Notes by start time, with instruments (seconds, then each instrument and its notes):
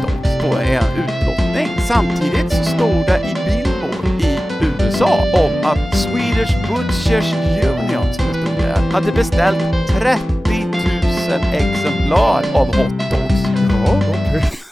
Already playing: nylon-string guitar G2 C4 D4 G4
0.06 nylon-string guitar C3, kick, cross-stick, closed hi-hat
0.23 nylon-string guitar C3 A3 E4 G4, soprano saxophone D5, kick, closed hi-hat
0.40 cross-stick, closed hi-hat
0.52 nylon-string guitar A3 E4 G4, cross-stick, closed hi-hat
0.64 soprano saxophone C5, kick
0.81 nylon-string guitar C3, kick, cross-stick, closed hi-hat
0.97 nylon-string guitar A3 E4 G4
1.08 soprano saxophone E5, cross-stick, closed hi-hat
1.22 kick, closed hi-hat
1.38 nylon-string guitar F3 C4 E4 A4, kick, cross-stick, closed hi-hat
1.53 closed hi-hat
1.64 soprano saxophone F5, cross-stick, closed hi-hat
1.76 nylon-string guitar F3, kick, cross-stick, closed hi-hat
1.95 nylon-string guitar C3 F3 C4 E4 A4, kick, closed hi-hat
2.10 cross-stick
2.21 nylon-string guitar C4 E4 A4, soprano saxophone C5, closed hi-hat
2.33 nylon-string guitar F3, soprano saxophone C5, kick, cross-stick
2.50 nylon-string guitar E3 B3 C4 G4, soprano saxophone D5, kick, closed hi-hat
2.66 nylon-string guitar B3 C4 G4, soprano saxophone E5, cross-stick, closed hi-hat
2.78 nylon-string guitar B3 C4 G4, soprano saxophone D5, cross-stick, closed hi-hat
2.92 kick
3.08 nylon-string guitar E3, kick, cross-stick, closed hi-hat
3.23 nylon-string guitar B3 C4 G4, soprano saxophone E5
3.35 soprano saxophone D5, cross-stick, closed hi-hat
3.49 kick, closed hi-hat
3.65 nylon-string guitar F#3 C4 D4 A4, soprano saxophone C5, kick, cross-stick, closed hi-hat
3.81 soprano saxophone B4
3.92 cross-stick, closed hi-hat
4.03 nylon-string guitar F#3, kick, cross-stick, closed hi-hat
4.22 nylon-string guitar F#3 C4 D4 A4, soprano saxophone D5, kick, closed hi-hat
4.37 cross-stick, closed hi-hat
4.49 nylon-string guitar C4 D4 A4, soprano saxophone B4, closed hi-hat
4.60 nylon-string guitar D3, soprano saxophone B4, kick, cross-stick, closed hi-hat
4.79 nylon-string guitar G2 F3 G3 B3 D4, soprano saxophone D5, kick, closed hi-hat
4.94 nylon-string guitar F3 B3 D4, soprano saxophone E5, cross-stick, closed hi-hat
5.06 nylon-string guitar F3 B3 D4, soprano saxophone D5, cross-stick, closed hi-hat
5.19 kick
5.36 nylon-string guitar D3, kick, cross-stick, closed hi-hat
5.51 nylon-string guitar F3 B3 D4
5.63 soprano saxophone E5, cross-stick, closed hi-hat
5.76 soprano saxophone F5, kick, closed hi-hat
5.92 nylon-string guitar G2 F3 G3 B3 D4, kick, cross-stick, closed hi-hat
6.08 closed hi-hat
6.19 nylon-string guitar A2, cross-stick, closed hi-hat
6.32 kick, cross-stick, closed hi-hat
6.49 nylon-string guitar G2 D3 F3 B3 D4, kick, closed hi-hat
6.64 cross-stick
6.76 nylon-string guitar F2 F3 B3 D4, soprano saxophone B4, closed hi-hat
6.89 soprano saxophone B4, kick, cross-stick
7.05 nylon-string guitar E3 B3 E4 G4, soprano saxophone D5, kick, closed hi-hat
7.20 soprano saxophone E5, cross-stick, closed hi-hat
7.32 nylon-string guitar B3 E4 G4, soprano saxophone D5, cross-stick, closed hi-hat
7.46 kick
7.62 nylon-string guitar B2, kick, cross-stick, closed hi-hat
7.77 nylon-string guitar B3 E4 G4, soprano saxophone E5
7.89 soprano saxophone D5, cross-stick, closed hi-hat
8.02 kick, closed hi-hat
8.19 nylon-string guitar E3 B3 C4 G4, soprano saxophone C5, kick, cross-stick, closed hi-hat
8.34 soprano saxophone B4
8.46 soprano saxophone D5, cross-stick, closed hi-hat
8.57 nylon-string guitar E3, kick, cross-stick, closed hi-hat
8.76 nylon-string guitar E3 B3 C4 G4, soprano saxophone C5, kick, closed hi-hat
8.91 cross-stick, closed hi-hat
9.03 nylon-string guitar B3 C4 G4, closed hi-hat
9.14 nylon-string guitar E3, kick, cross-stick, closed hi-hat
9.32 nylon-string guitar E3 A3 C4 G4, soprano saxophone D5, kick, closed hi-hat
9.47 cross-stick, closed hi-hat
9.60 nylon-string guitar A3 C4 G4, cross-stick, closed hi-hat
9.73 soprano saxophone C5, kick
9.89 nylon-string guitar E3 A3 C4 G4, kick, cross-stick, closed hi-hat
10.04 nylon-string guitar A3 C4 G4
10.16 cross-stick, closed hi-hat
10.29 kick, closed hi-hat
10.45 nylon-string guitar F3 C4 D4 A4, kick, cross-stick, closed hi-hat
10.61 closed hi-hat
10.73 soprano saxophone F5, cross-stick, closed hi-hat
10.84 nylon-string guitar F3, kick, cross-stick, closed hi-hat
11.02 nylon-string guitar F3 C4 D4 A4, soprano saxophone E5, kick, closed hi-hat
11.17 cross-stick
11.30 nylon-string guitar C4 D4 A4, closed hi-hat
11.40 nylon-string guitar F3, kick, cross-stick
11.59 nylon-string guitar G2 F3 G3 C4 D4, soprano saxophone F5, kick, closed hi-hat
11.75 cross-stick, closed hi-hat
11.86 nylon-string guitar F3 C4 D4, cross-stick, closed hi-hat
12.00 kick
12.16 nylon-string guitar D3, soprano saxophone D5, kick, cross-stick, closed hi-hat
12.31 nylon-string guitar F3 C4 D4
12.44 cross-stick, closed hi-hat
12.56 kick, closed hi-hat
12.73 nylon-string guitar C3 G3 A3 E4, soprano saxophone C5, kick, cross-stick, closed hi-hat
12.99 soprano saxophone E5, cross-stick, closed hi-hat
13.11 nylon-string guitar C3, kick, cross-stick, closed hi-hat
13.29 nylon-string guitar G2 C3 G3 A3 E4, kick, closed hi-hat
13.45 cross-stick, closed hi-hat
13.54 nylon-string guitar G3 A3 E4, soprano saxophone B4 C5, closed hi-hat
13.67 nylon-string guitar A2, soprano saxophone B4, kick, cross-stick, closed hi-hat
13.86 nylon-string guitar G2 F3 B3 D4, kick, closed hi-hat
14.01 soprano saxophone D5, cross-stick, closed hi-hat
14.13 nylon-string guitar F3 B3 D4, soprano saxophone E5, cross-stick, closed hi-hat
14.26 kick
14.43 nylon-string guitar D3, kick, cross-stick, closed hi-hat